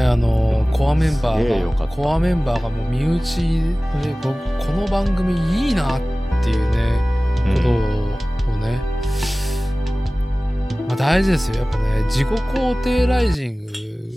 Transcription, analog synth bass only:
X:1
M:4/4
L:1/16
Q:"Swing 16ths" 1/4=72
K:Em
V:1 name="Analog synth bass" clef=bass
B,,,4- B,,, E,,,2 E,,,3 G,,, E,,,4- E,,,- | E,,,3 z2 E,,,2 E,,,6- E,,, B,,,2- | B,,,4- B,,, E,,,2 E,,,3 E,,, G,,,4- G,,,- | G,,,3 z2 E,,,2 E,,,6- E,,, B,,,2 |]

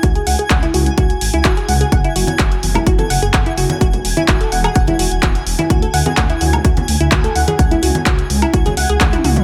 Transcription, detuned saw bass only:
X:1
M:4/4
L:1/16
Q:1/4=127
K:C#phr
V:1 name="Detuned saw bass" clef=bass
C,, z C,, z C,, z C,, z C,, z G,,, C,, G,,, z C,, z | F,,, z F,,, z F,,, z F,,, z F,,, z F,,, F,,, F,,, z F,,, z | E,,, z E,,, z E,,, z E,,, z E,,, z E,,, E,,, E,,, z E,,, z | D,, z D,, z D,, z D,, z D,, z D,, D,, D,, z D,, z |
C,, z C,, z C,, z C,, z C,, z C,, C,, C,, z C,, z |]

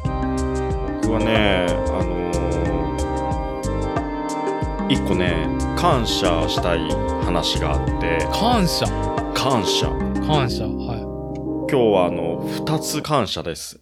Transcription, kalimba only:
X:1
M:4/4
L:1/16
Q:"Swing 16ths" 1/4=92
K:Cdor
V:1 name="Kalimba"
z C z3 D E c z C c2 E z3 | D z c4 z2 D z2 G z G, D F | z C z3 D E c z C c2 E z3 | D z c4 z2 D z2 G z G, D F |
z C z3 D E c z C c2 E z3 |]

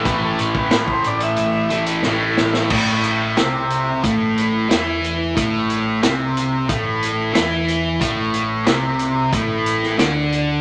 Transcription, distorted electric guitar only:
X:1
M:4/4
L:1/8
Q:1/4=91
K:Am
V:1 name="Distorted electric guitar" clef=bass
[A,,E,A,]4- [A,,E,A,] [A,,E,A,] [A,,E,A,]2 | [A,,A,]2 [C,C]2 [A,,A,]2 [E,E]2 | [A,,A,]2 [C,C]2 [A,,A,]2 [E,E]2 | [A,,A,]2 [C,C]2 [A,,A,]2 [D,D]2 |]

